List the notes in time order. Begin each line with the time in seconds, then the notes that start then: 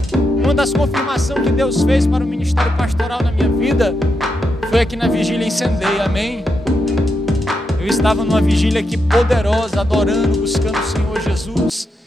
Already playing: D#1
0.04 closed hi-hat
0.09 G3, closed hi-hat
0.14 G1 A#3 D4, kick
0.34 D2
0.44 G1, kick
0.75 G2, kick
0.96 clap
1.16 G1, kick
1.35 G3 A#3 D4, cross-stick
1.47 G1, kick
1.75 D2 F3 A3 D4
2.38 D2
2.59 clap
2.79 D2, kick
3.00 cross-stick
3.20 D2, kick
3.39 G1 G3 A#3 D4, kick
3.71 G1, kick
4.02 G1, kick
4.22 clap
4.32 G2
4.42 G1, kick
4.63 cross-stick
4.73 G1, kick
5.02 D#1 F3 A#3 D#4
5.65 D#1, kick
5.85 clap
5.96 A#1
6.06 D#1, kick
6.47 D#1, kick
6.65 G1 G3 A#3 D4, kick, closed hi-hat
6.87 D2, closed hi-hat
6.97 G1, kick
7.07 closed hi-hat
7.28 G2, kick, closed hi-hat
7.35 closed hi-hat
7.42 closed hi-hat
7.48 clap, closed hi-hat
7.69 G1, kick, closed hi-hat
7.88 G3 A#3 D4, cross-stick, closed hi-hat
8.00 G1, kick
8.10 closed hi-hat
8.28 D2 F3 A3 D4, closed hi-hat
8.51 closed hi-hat
8.71 closed hi-hat
8.91 D2, closed hi-hat
9.12 clap, closed hi-hat
9.32 D2, kick
9.53 cross-stick, closed hi-hat
9.58 closed hi-hat
9.63 closed hi-hat
9.68 closed hi-hat
9.73 D2, kick, closed hi-hat
9.92 G1 G3 A#3 D4, kick, closed hi-hat
10.14 closed hi-hat
10.24 G1, kick
10.34 closed hi-hat
10.55 G1, kick, closed hi-hat
10.62 closed hi-hat
10.68 closed hi-hat
10.75 clap, closed hi-hat
10.85 G2
10.96 G1, kick, closed hi-hat
11.16 cross-stick, closed hi-hat
11.26 G1, kick
11.37 closed hi-hat
11.55 D#1 F3 A#3 D#4, closed hi-hat, riser